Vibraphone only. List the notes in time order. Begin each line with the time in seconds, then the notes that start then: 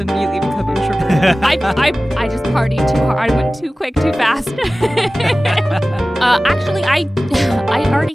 0.08 G5
0.42 A5
0.76 G5
1.43 C5
1.60 D5
1.94 C5
2.11 D5
2.44 D5
2.78 C5 D#5 G5
2.96 C5 D#5 G5
3.29 C5 D#5 G5
3.97 C5 D#5 F5